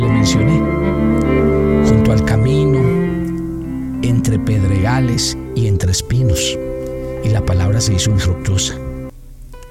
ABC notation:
X:1
M:5/8
L:1/16
Q:1/4=99
K:C
V:1 name="Woodwind section"
[F,ec']8- [F,ec']2- | [F,ec']8- [F,ec']2 | z8 z2 | z8 z2 |
z8 z2 | z8 z2 |]
V:2 name="Vibraphone"
C2 E2 F2 E2 G2- | G2 A4 G4 | E4 C2 C4 | D2 E4 G2 A2 |
[CEGc]8- [CEGc]2- | [CEGc]8- [CEGc]2 |]
V:3 name="Cello"
E, F, G, A, F, G, A, _B, C B, | A,6 z2 F,2- | F,2 z2 E,2 G,2 _B,2 | C6 z4 |
C8- C2- | C8- C2 |]
V:4 name="Double bass" clef=bass
D,,8- D,,2- | D,,8- D,,2 | C,,8- C,,2- | C,,8- C,,2 |
C,,8- C,,2- | C,,8- C,,2 |]